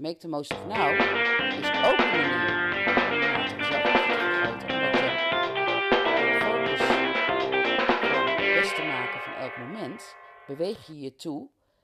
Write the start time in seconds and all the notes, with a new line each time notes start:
0.51 G1, kick, closed hi-hat
0.75 G3, kick, closed hi-hat
0.90 G1
1.00 snare, closed hi-hat
1.14 A#3
1.25 closed hi-hat
1.39 G1 C4, kick
1.51 closed hi-hat
1.64 D4
1.74 F1 D4, closed hi-hat
1.99 snare, closed hi-hat
2.12 G1 A#3, snare
2.24 F3, closed hi-hat
2.48 G1, kick, closed hi-hat
2.72 G3, kick, closed hi-hat
2.86 G1, snare
2.97 snare, closed hi-hat
3.11 A#3
3.22 snare, closed hi-hat
3.35 G1 C4, kick
3.47 closed hi-hat
3.60 D4
3.71 F1 D4, closed hi-hat
3.85 snare
3.95 snare, closed hi-hat
4.09 G1 A#3, snare
4.20 F3, closed hi-hat
4.34 closed hi-hat
4.45 C2, kick, closed hi-hat
4.69 C4, kick, closed hi-hat
4.83 C2
4.93 snare, closed hi-hat
5.08 E4
5.18 closed hi-hat
5.32 C2 F4, kick
5.43 closed hi-hat
5.57 G4
5.67 A#1 G4, closed hi-hat
5.92 snare, closed hi-hat
6.05 C2 E4, snare
6.17 A#3, closed hi-hat
6.41 C2, kick, closed hi-hat
6.66 C4, kick, closed hi-hat
6.80 C2, snare
6.90 snare, closed hi-hat
7.04 E4
7.15 snare, closed hi-hat
7.29 C2 F4, kick
7.40 closed hi-hat
7.54 G4
7.64 A#1 C4, closed hi-hat
7.78 snare
7.88 snare, closed hi-hat
8.03 C2 A#3, snare
8.14 C5, closed hi-hat
8.27 E4, closed hi-hat
8.38 G1 G3, kick, crash